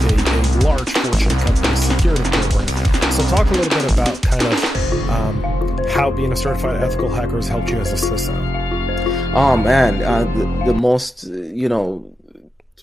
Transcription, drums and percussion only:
0.01 snare medium
0.01 shaker soft
0.09 kick loud
0.09 closed hi-hat medium
0.09 ride medium
0.18 snare soft
0.18 snare medium
0.18 shaker medium
0.26 snare loud
0.26 closed hi-hat medium
0.26 ride medium
0.26 shaker medium
0.44 open hi-hat medium
0.44 ride medium
0.52 shaker soft
0.61 kick loud
0.61 closed hi-hat medium
0.61 ride medium
0.61 shaker medium
0.70 snare medium
0.78 closed hi-hat medium
0.78 ride medium
0.87 snare soft
0.87 shaker medium
0.95 snare loud
0.95 closed hi-hat loud
0.95 ride medium
1.04 snare soft
1.04 shaker medium
1.13 open hi-hat medium
1.13 ride medium
1.13 shaker soft
1.21 snare medium
1.30 snare soft
1.30 closed hi-hat loud
1.30 ride medium
1.30 shaker medium
1.39 shaker soft
1.47 kick loud
1.47 closed hi-hat medium
1.47 ride medium
1.56 ride soft
1.56 shaker medium
1.64 snare loud
1.64 closed hi-hat medium
1.64 ride medium
1.64 shaker medium
1.73 ride soft
1.82 open hi-hat medium
1.90 snare soft
1.90 snare medium
1.90 shaker soft
1.99 kick loud
1.99 closed hi-hat loud
1.99 ride medium
1.99 shaker medium
2.07 snare medium
2.16 closed hi-hat medium
2.16 ride medium
2.25 snare soft
2.25 shaker medium
2.33 snare loud
2.33 closed hi-hat loud
2.33 ride medium
2.42 shaker medium
2.51 kick medium
2.51 open hi-hat medium
2.51 ride medium
2.59 snare medium
2.68 closed hi-hat loud
2.68 open hi-hat medium
2.68 shaker medium
2.76 snare medium
2.76 shaker soft
2.85 kick loud
2.85 closed hi-hat medium
2.85 ride medium
2.94 snare soft
2.94 snare medium
2.94 shaker medium
3.02 snare loud
3.02 closed hi-hat loud
3.02 ride medium
3.02 shaker medium
3.20 snare loud
3.20 open hi-hat medium
3.20 ride medium
3.28 shaker soft
3.37 kick loud
3.37 closed hi-hat loud
3.37 ride medium
3.37 shaker medium
3.45 snare medium
3.54 snare loud
3.54 snare soft
3.54 closed hi-hat medium
3.54 ride medium
3.54 shaker soft
3.63 snare soft
3.63 shaker medium
3.71 snare loud
3.71 closed hi-hat loud
3.71 ride medium
3.80 snare loud
3.80 ride medium
3.80 shaker medium
3.89 kick medium
3.89 open hi-hat medium
3.89 shaker soft
3.97 ride medium
4.06 snare loud
4.06 snare soft
4.06 closed hi-hat loud
4.06 ride medium
4.06 shaker medium
4.14 shaker soft
4.23 kick loud
4.23 closed hi-hat medium
4.23 ride medium
4.32 ride medium
4.32 shaker medium
4.40 snare loud
4.40 snare medium
4.40 closed hi-hat loud
4.40 ride medium
4.40 shaker medium
4.52 snare medium
4.58 snare loud
4.58 open hi-hat medium
4.58 ride medium
4.63 snare medium
4.66 snare loud
4.66 ride medium
4.66 shaker soft
4.75 crash medium

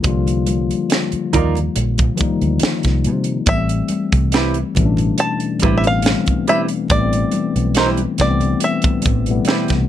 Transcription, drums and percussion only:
0.03 kick loud
0.03 closed hi-hat medium
0.03 muted conga soft
0.27 closed hi-hat soft
0.27 muted conga soft
0.47 closed hi-hat medium
0.47 high conga medium
0.71 closed hi-hat soft
0.90 snare loud
0.90 closed hi-hat medium
1.12 closed hi-hat soft
1.33 kick medium
1.33 closed hi-hat medium
1.33 low conga medium
1.55 closed hi-hat soft
1.55 low conga medium
1.76 closed hi-hat medium
1.76 muted conga soft
1.98 kick medium
1.98 closed hi-hat soft
1.98 muted conga soft
2.17 kick medium
2.17 closed hi-hat medium
2.17 high conga medium
2.41 closed hi-hat soft
2.60 snare loud
2.60 closed hi-hat medium
2.60 muted conga soft
2.60 high conga medium
2.83 kick medium
2.83 snare soft
2.83 closed hi-hat soft
2.83 muted conga soft
3.04 closed hi-hat medium
3.04 high conga soft
3.24 closed hi-hat soft
3.46 kick loud
3.46 closed hi-hat medium
3.46 muted conga soft
3.69 closed hi-hat medium
3.88 closed hi-hat medium
3.88 high conga medium
4.12 kick medium
4.12 closed hi-hat soft
4.32 snare loud
4.32 closed hi-hat medium
4.54 closed hi-hat soft
4.54 muted conga soft
4.75 kick medium
4.75 closed hi-hat medium
4.75 low conga medium
4.97 closed hi-hat soft
4.97 low conga medium
5.18 closed hi-hat medium
5.40 closed hi-hat soft
5.59 kick medium
5.59 closed hi-hat medium
5.59 high conga medium
5.84 closed hi-hat soft
6.02 snare loud
6.02 closed hi-hat medium
6.02 muted conga soft
6.02 high conga medium
6.26 kick medium
6.26 closed hi-hat soft
6.48 closed hi-hat medium
6.68 closed hi-hat soft
6.88 kick loud
6.88 closed hi-hat medium
6.88 muted conga soft
7.13 closed hi-hat soft
7.13 muted conga soft
7.32 closed hi-hat medium
7.32 high conga medium
7.56 closed hi-hat soft
7.75 snare loud
7.75 closed hi-hat medium
7.75 muted conga soft
7.97 closed hi-hat soft
7.97 muted conga soft
8.18 kick medium
8.18 snare soft
8.18 closed hi-hat medium
8.18 low conga medium
8.40 closed hi-hat soft
8.40 low conga medium
8.60 closed hi-hat medium
8.82 kick medium
8.82 closed hi-hat soft
9.02 kick medium
9.02 closed hi-hat medium
9.02 high conga medium
9.26 closed hi-hat soft
9.45 snare loud
9.45 closed hi-hat medium
9.45 high conga medium
9.68 kick medium
9.68 snare soft
9.68 closed hi-hat soft
9.68 muted conga soft

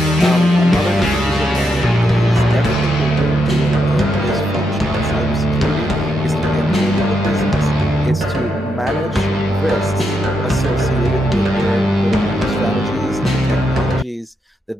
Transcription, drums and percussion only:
0.20 snare loud
0.20 open hi-hat medium
0.73 kick loud
0.73 open hi-hat medium
1.02 kick loud
1.02 open hi-hat medium
1.30 snare soft
1.55 open hi-hat medium
1.83 kick medium
2.09 kick medium
2.36 mid tom medium
2.51 floor tom medium
2.65 kick medium
2.65 floor tom medium
2.65 crash loud
3.17 floor tom medium
3.48 snare medium
3.73 floor tom medium
3.99 kick loud
3.99 floor tom medium
4.14 floor tom medium
4.28 floor tom medium
4.54 mid tom medium
4.80 kick loud
4.94 floor tom loud
5.09 floor tom medium
5.61 kick loud
5.61 floor tom medium
5.90 kick loud
5.90 floor tom medium
6.43 floor tom medium
6.73 snare medium
6.98 floor tom medium
7.25 floor tom medium
7.39 floor tom medium
7.53 kick loud
7.53 floor tom medium
7.80 mid tom medium
8.21 floor tom medium
8.35 floor tom medium
8.87 floor tom medium
9.16 kick loud
9.16 floor tom medium
9.69 floor tom medium
9.99 snare medium
10.24 floor tom medium
10.50 kick loud
10.50 floor tom medium
10.64 floor tom medium
10.79 floor tom medium
11.05 mid tom medium
11.32 kick loud
11.46 floor tom medium
11.60 floor tom medium
12.13 kick medium
12.13 floor tom medium
12.41 kick loud
12.41 floor tom medium
13.25 snare medium
13.50 floor tom medium
13.76 floor tom medium
13.76 mid tom medium
13.91 floor tom medium

